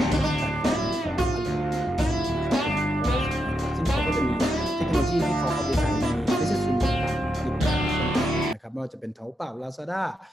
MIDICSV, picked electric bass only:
0, 0, Header, 1, 2, 480
1, 0, Start_track
1, 0, Key_signature, -1, "minor"
1, 0, Tempo, 536673
1, 96, Time_signature, 7, 3, 24, 8
1, 7627, End_track
2, 0, Start_track
2, 0, Title_t, "Picked electric bass"
2, 0, Program_c, 0, 34
2, 106, Note_on_c, 0, 26, 90
2, 512, Note_off_c, 0, 26, 0
2, 572, Note_on_c, 0, 26, 101
2, 778, Note_off_c, 0, 26, 0
2, 942, Note_on_c, 0, 29, 80
2, 1144, Note_off_c, 0, 29, 0
2, 1304, Note_on_c, 0, 38, 74
2, 1607, Note_off_c, 0, 38, 0
2, 1671, Note_on_c, 0, 29, 70
2, 1971, Note_off_c, 0, 29, 0
2, 2032, Note_on_c, 0, 26, 85
2, 2229, Note_off_c, 0, 26, 0
2, 2382, Note_on_c, 0, 31, 102
2, 2686, Note_off_c, 0, 31, 0
2, 2733, Note_on_c, 0, 26, 88
2, 3041, Note_off_c, 0, 26, 0
2, 3099, Note_on_c, 0, 26, 93
2, 3404, Note_off_c, 0, 26, 0
2, 3455, Note_on_c, 0, 26, 87
2, 3865, Note_off_c, 0, 26, 0
2, 3933, Note_on_c, 0, 26, 91
2, 4139, Note_off_c, 0, 26, 0
2, 4296, Note_on_c, 0, 29, 89
2, 4500, Note_off_c, 0, 29, 0
2, 4651, Note_on_c, 0, 38, 82
2, 4960, Note_off_c, 0, 38, 0
2, 5009, Note_on_c, 0, 29, 72
2, 5319, Note_off_c, 0, 29, 0
2, 5369, Note_on_c, 0, 26, 88
2, 5576, Note_off_c, 0, 26, 0
2, 5731, Note_on_c, 0, 31, 86
2, 6040, Note_off_c, 0, 31, 0
2, 6088, Note_on_c, 0, 26, 81
2, 6398, Note_off_c, 0, 26, 0
2, 6456, Note_on_c, 0, 26, 93
2, 6763, Note_off_c, 0, 26, 0
2, 6809, Note_on_c, 0, 26, 86
2, 7222, Note_off_c, 0, 26, 0
2, 7292, Note_on_c, 0, 26, 86
2, 7498, Note_off_c, 0, 26, 0
2, 7627, End_track
0, 0, End_of_file